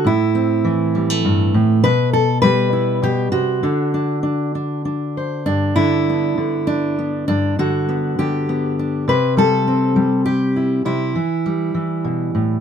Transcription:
0, 0, Header, 1, 2, 480
1, 0, Start_track
1, 0, Key_signature, 1, "major"
1, 0, Tempo, 595829
1, 48, Time_signature, 3, 2, 24, 8
1, 2928, Tempo, 607903
1, 5808, Tempo, 596421
1, 10095, End_track
2, 0, Start_track
2, 0, Title_t, "Steel-string acoustic guitar"
2, 0, Program_c, 0, 25
2, 36, Note_on_c, 0, 45, 67
2, 53, Note_on_c, 0, 64, 86
2, 282, Note_on_c, 0, 60, 52
2, 520, Note_on_c, 0, 52, 64
2, 764, Note_on_c, 0, 55, 49
2, 885, Note_off_c, 0, 55, 0
2, 885, Note_on_c, 0, 57, 40
2, 1005, Note_on_c, 0, 43, 61
2, 1233, Note_off_c, 0, 45, 0
2, 1243, Note_on_c, 0, 45, 68
2, 1246, Note_off_c, 0, 43, 0
2, 1452, Note_off_c, 0, 52, 0
2, 1454, Note_off_c, 0, 60, 0
2, 1476, Note_off_c, 0, 64, 0
2, 1479, Note_on_c, 0, 71, 120
2, 1483, Note_off_c, 0, 45, 0
2, 1483, Note_off_c, 0, 57, 0
2, 1483, Note_on_c, 0, 47, 77
2, 1716, Note_off_c, 0, 71, 0
2, 1719, Note_on_c, 0, 69, 92
2, 1944, Note_off_c, 0, 69, 0
2, 1947, Note_on_c, 0, 71, 114
2, 1957, Note_on_c, 0, 55, 72
2, 2197, Note_on_c, 0, 64, 50
2, 2426, Note_off_c, 0, 47, 0
2, 2436, Note_on_c, 0, 47, 65
2, 2441, Note_off_c, 0, 64, 0
2, 2445, Note_on_c, 0, 67, 98
2, 2670, Note_off_c, 0, 67, 0
2, 2673, Note_on_c, 0, 66, 87
2, 2676, Note_off_c, 0, 47, 0
2, 2679, Note_on_c, 0, 48, 63
2, 2896, Note_off_c, 0, 55, 0
2, 2920, Note_off_c, 0, 71, 0
2, 2924, Note_off_c, 0, 48, 0
2, 2924, Note_on_c, 0, 50, 72
2, 2929, Note_on_c, 0, 62, 52
2, 3159, Note_off_c, 0, 62, 0
2, 3169, Note_on_c, 0, 62, 52
2, 3388, Note_off_c, 0, 62, 0
2, 3397, Note_on_c, 0, 62, 63
2, 3641, Note_off_c, 0, 62, 0
2, 3651, Note_on_c, 0, 62, 46
2, 3880, Note_off_c, 0, 62, 0
2, 3889, Note_on_c, 0, 62, 61
2, 4143, Note_on_c, 0, 72, 44
2, 4347, Note_off_c, 0, 62, 0
2, 4351, Note_off_c, 0, 72, 0
2, 4365, Note_off_c, 0, 66, 0
2, 4368, Note_on_c, 0, 62, 88
2, 4375, Note_on_c, 0, 43, 60
2, 4601, Note_off_c, 0, 50, 0
2, 4603, Note_on_c, 0, 64, 91
2, 4610, Note_on_c, 0, 50, 64
2, 4871, Note_on_c, 0, 59, 40
2, 5082, Note_off_c, 0, 50, 0
2, 5091, Note_off_c, 0, 62, 0
2, 5092, Note_on_c, 0, 50, 54
2, 5325, Note_on_c, 0, 62, 83
2, 5564, Note_off_c, 0, 64, 0
2, 5566, Note_off_c, 0, 59, 0
2, 5575, Note_on_c, 0, 59, 46
2, 5778, Note_off_c, 0, 43, 0
2, 5781, Note_off_c, 0, 59, 0
2, 5795, Note_off_c, 0, 62, 0
2, 5805, Note_on_c, 0, 62, 88
2, 5810, Note_on_c, 0, 43, 64
2, 6045, Note_off_c, 0, 50, 0
2, 6047, Note_off_c, 0, 62, 0
2, 6054, Note_on_c, 0, 50, 62
2, 6057, Note_on_c, 0, 66, 92
2, 6295, Note_on_c, 0, 59, 49
2, 6525, Note_off_c, 0, 50, 0
2, 6535, Note_on_c, 0, 50, 58
2, 6538, Note_on_c, 0, 67, 81
2, 6770, Note_off_c, 0, 59, 0
2, 6780, Note_on_c, 0, 59, 49
2, 7010, Note_off_c, 0, 66, 0
2, 7025, Note_on_c, 0, 62, 49
2, 7217, Note_off_c, 0, 43, 0
2, 7223, Note_off_c, 0, 59, 0
2, 7225, Note_off_c, 0, 62, 0
2, 7249, Note_off_c, 0, 50, 0
2, 7250, Note_off_c, 0, 67, 0
2, 7252, Note_on_c, 0, 48, 67
2, 7262, Note_on_c, 0, 71, 106
2, 7489, Note_on_c, 0, 55, 66
2, 7491, Note_off_c, 0, 71, 0
2, 7499, Note_on_c, 0, 69, 91
2, 7734, Note_on_c, 0, 60, 50
2, 7959, Note_off_c, 0, 55, 0
2, 7962, Note_on_c, 0, 55, 67
2, 8198, Note_off_c, 0, 69, 0
2, 8201, Note_on_c, 0, 67, 89
2, 8448, Note_on_c, 0, 64, 41
2, 8646, Note_off_c, 0, 48, 0
2, 8649, Note_off_c, 0, 60, 0
2, 8650, Note_off_c, 0, 64, 0
2, 8673, Note_off_c, 0, 67, 0
2, 8680, Note_on_c, 0, 48, 69
2, 8685, Note_on_c, 0, 64, 78
2, 8915, Note_off_c, 0, 48, 0
2, 8921, Note_off_c, 0, 55, 0
2, 8925, Note_on_c, 0, 52, 61
2, 9168, Note_on_c, 0, 55, 45
2, 9389, Note_off_c, 0, 52, 0
2, 9399, Note_on_c, 0, 52, 54
2, 9641, Note_on_c, 0, 47, 55
2, 9881, Note_off_c, 0, 47, 0
2, 9884, Note_on_c, 0, 45, 55
2, 10095, Note_off_c, 0, 45, 0
2, 10095, Note_off_c, 0, 52, 0
2, 10095, Note_off_c, 0, 55, 0
2, 10095, Note_off_c, 0, 64, 0
2, 10095, End_track
0, 0, End_of_file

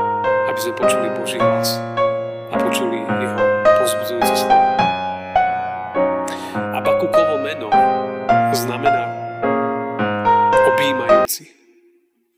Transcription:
0, 0, Header, 1, 2, 480
1, 0, Start_track
1, 0, Key_signature, -4, "major"
1, 0, Tempo, 581395
1, 1153, Time_signature, 3, 2, 24, 8
1, 1627, Tempo, 563380
1, 4027, Tempo, 588813
1, 6427, Tempo, 562852
1, 9429, End_track
2, 0, Start_track
2, 0, Title_t, "Grand piano"
2, 0, Program_c, 0, 0
2, 0, Control_c, 0, 64, 127
2, 0, Note_on_c, 0, 44, 47
2, 0, Note_on_c, 0, 70, 53
2, 174, Note_off_c, 0, 70, 0
2, 199, Note_on_c, 0, 72, 76
2, 670, Note_on_c, 0, 55, 43
2, 676, Note_on_c, 0, 56, 36
2, 677, Note_on_c, 0, 60, 42
2, 683, Note_on_c, 0, 75, 74
2, 697, Note_off_c, 0, 72, 0
2, 1122, Note_off_c, 0, 44, 0
2, 1134, Note_off_c, 0, 55, 0
2, 1137, Note_off_c, 0, 56, 0
2, 1138, Note_off_c, 0, 60, 0
2, 1154, Note_on_c, 0, 73, 79
2, 1156, Note_on_c, 0, 46, 58
2, 1166, Control_c, 0, 64, 0
2, 1169, Note_off_c, 0, 75, 0
2, 1305, Control_c, 0, 64, 127
2, 1614, Note_off_c, 0, 73, 0
2, 1627, Note_on_c, 0, 73, 78
2, 2109, Note_on_c, 0, 58, 39
2, 2111, Note_on_c, 0, 56, 42
2, 2114, Note_on_c, 0, 61, 49
2, 2313, Note_off_c, 0, 73, 0
2, 2551, Note_off_c, 0, 46, 0
2, 2569, Note_off_c, 0, 58, 0
2, 2570, Note_off_c, 0, 56, 0
2, 2572, Note_off_c, 0, 61, 0
2, 2578, Note_on_c, 0, 44, 62
2, 2596, Control_c, 0, 64, 0
2, 2766, Control_c, 0, 64, 127
2, 2826, Note_on_c, 0, 72, 80
2, 3048, Note_off_c, 0, 72, 0
2, 3060, Note_on_c, 0, 75, 99
2, 3539, Note_on_c, 0, 80, 88
2, 3541, Note_on_c, 0, 67, 53
2, 3543, Note_on_c, 0, 56, 46
2, 3543, Note_on_c, 0, 60, 45
2, 3556, Note_off_c, 0, 75, 0
2, 3765, Note_off_c, 0, 80, 0
2, 3783, Note_on_c, 0, 79, 84
2, 3991, Note_off_c, 0, 44, 0
2, 4013, Note_off_c, 0, 67, 0
2, 4014, Note_off_c, 0, 56, 0
2, 4014, Note_off_c, 0, 60, 0
2, 4026, Note_on_c, 0, 80, 95
2, 4028, Note_on_c, 0, 42, 60
2, 4035, Note_off_c, 0, 79, 0
2, 4038, Control_c, 0, 64, 0
2, 4162, Control_c, 0, 64, 127
2, 4467, Note_off_c, 0, 80, 0
2, 4490, Note_on_c, 0, 78, 83
2, 4971, Note_on_c, 0, 73, 53
2, 4981, Note_on_c, 0, 54, 37
2, 4982, Note_on_c, 0, 63, 40
2, 4984, Note_on_c, 0, 61, 31
2, 4986, Note_off_c, 0, 78, 0
2, 5311, Note_off_c, 0, 73, 0
2, 5429, Note_off_c, 0, 42, 0
2, 5450, Note_off_c, 0, 54, 0
2, 5450, Note_off_c, 0, 63, 0
2, 5451, Note_off_c, 0, 61, 0
2, 5461, Note_on_c, 0, 44, 50
2, 5472, Control_c, 0, 64, 0
2, 5634, Control_c, 0, 64, 127
2, 5707, Note_on_c, 0, 73, 66
2, 5942, Note_on_c, 0, 75, 82
2, 5957, Note_off_c, 0, 73, 0
2, 6416, Note_on_c, 0, 79, 82
2, 6429, Note_on_c, 0, 56, 40
2, 6431, Note_on_c, 0, 60, 40
2, 6434, Note_on_c, 0, 67, 49
2, 6440, Note_off_c, 0, 75, 0
2, 6881, Note_off_c, 0, 44, 0
2, 6902, Note_off_c, 0, 56, 0
2, 6902, Note_on_c, 0, 77, 86
2, 6903, Note_off_c, 0, 60, 0
2, 6905, Note_off_c, 0, 67, 0
2, 6910, Note_on_c, 0, 46, 63
2, 6925, Note_off_c, 0, 79, 0
2, 6928, Control_c, 0, 64, 0
2, 7075, Control_c, 0, 64, 127
2, 7372, Note_off_c, 0, 77, 0
2, 7385, Note_on_c, 0, 77, 85
2, 7869, Note_on_c, 0, 58, 44
2, 7875, Note_on_c, 0, 61, 43
2, 7878, Note_on_c, 0, 68, 53
2, 8072, Note_off_c, 0, 77, 0
2, 8310, Note_off_c, 0, 46, 0
2, 8331, Note_off_c, 0, 58, 0
2, 8334, Note_off_c, 0, 61, 0
2, 8335, Note_off_c, 0, 68, 0
2, 8352, Note_on_c, 0, 44, 67
2, 8359, Control_c, 0, 64, 0
2, 8523, Control_c, 0, 64, 127
2, 8575, Note_on_c, 0, 70, 76
2, 8810, Note_on_c, 0, 72, 96
2, 8825, Note_off_c, 0, 70, 0
2, 9291, Note_on_c, 0, 75, 93
2, 9300, Note_on_c, 0, 56, 45
2, 9308, Note_on_c, 0, 67, 53
2, 9309, Note_on_c, 0, 60, 46
2, 9315, Note_off_c, 0, 72, 0
2, 9429, Note_off_c, 0, 44, 0
2, 9429, Note_off_c, 0, 56, 0
2, 9429, Note_off_c, 0, 60, 0
2, 9429, Note_off_c, 0, 67, 0
2, 9429, Note_off_c, 0, 75, 0
2, 9429, End_track
0, 0, End_of_file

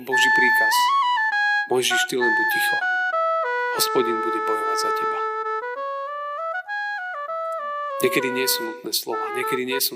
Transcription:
0, 0, Header, 1, 2, 480
1, 0, Start_track
1, 0, Key_signature, 3, "major"
1, 0, Tempo, 600601
1, 94, Time_signature, 3, 2, 24, 8
1, 2494, Tempo, 660066
1, 4414, Tempo, 608519
1, 7596, End_track
2, 0, Start_track
2, 0, Title_t, "Oboe"
2, 0, Program_c, 0, 68
2, 102, Note_on_c, 0, 81, 105
2, 578, Note_on_c, 0, 83, 107
2, 590, Note_off_c, 0, 81, 0
2, 710, Note_on_c, 0, 85, 97
2, 722, Note_off_c, 0, 83, 0
2, 818, Note_on_c, 0, 83, 91
2, 830, Note_off_c, 0, 85, 0
2, 935, Note_on_c, 0, 81, 94
2, 947, Note_off_c, 0, 83, 0
2, 1050, Note_off_c, 0, 81, 0
2, 1054, Note_on_c, 0, 80, 90
2, 1286, Note_off_c, 0, 80, 0
2, 1525, Note_on_c, 0, 78, 92
2, 1633, Note_off_c, 0, 78, 0
2, 1764, Note_on_c, 0, 81, 94
2, 2003, Note_on_c, 0, 80, 93
2, 2015, Note_off_c, 0, 81, 0
2, 2241, Note_off_c, 0, 80, 0
2, 2246, Note_on_c, 0, 78, 86
2, 2488, Note_off_c, 0, 78, 0
2, 2497, Note_on_c, 0, 76, 83
2, 2725, Note_on_c, 0, 71, 74
2, 2736, Note_off_c, 0, 76, 0
2, 2958, Note_on_c, 0, 69, 68
2, 2969, Note_off_c, 0, 71, 0
2, 4178, Note_off_c, 0, 69, 0
2, 4182, Note_on_c, 0, 69, 61
2, 4292, Note_off_c, 0, 69, 0
2, 4307, Note_on_c, 0, 71, 51
2, 4407, Note_off_c, 0, 71, 0
2, 4411, Note_on_c, 0, 73, 55
2, 4661, Note_on_c, 0, 74, 50
2, 4673, Note_off_c, 0, 73, 0
2, 4903, Note_on_c, 0, 76, 55
2, 4915, Note_off_c, 0, 74, 0
2, 5021, Note_off_c, 0, 76, 0
2, 5027, Note_on_c, 0, 78, 57
2, 5078, Note_off_c, 0, 78, 0
2, 5140, Note_on_c, 0, 80, 59
2, 5379, Note_on_c, 0, 78, 51
2, 5391, Note_off_c, 0, 80, 0
2, 5504, Note_on_c, 0, 74, 50
2, 5515, Note_off_c, 0, 78, 0
2, 5608, Note_off_c, 0, 74, 0
2, 5613, Note_on_c, 0, 76, 54
2, 5857, Note_on_c, 0, 74, 55
2, 5869, Note_off_c, 0, 76, 0
2, 6102, Note_on_c, 0, 73, 53
2, 6113, Note_off_c, 0, 74, 0
2, 6337, Note_on_c, 0, 71, 53
2, 6349, Note_off_c, 0, 73, 0
2, 6820, Note_off_c, 0, 71, 0
2, 7067, Note_on_c, 0, 69, 59
2, 7186, Note_on_c, 0, 68, 52
2, 7198, Note_off_c, 0, 69, 0
2, 7300, Note_off_c, 0, 68, 0
2, 7304, Note_on_c, 0, 69, 58
2, 7410, Note_off_c, 0, 69, 0
2, 7533, Note_on_c, 0, 71, 60
2, 7596, Note_off_c, 0, 71, 0
2, 7596, End_track
0, 0, End_of_file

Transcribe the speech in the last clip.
Boží príkaz. Mojžiš, ty len buď ticho. Hospodin bude bojovať za teba. Niekedy nie sú nutné slova, niekedy nie sú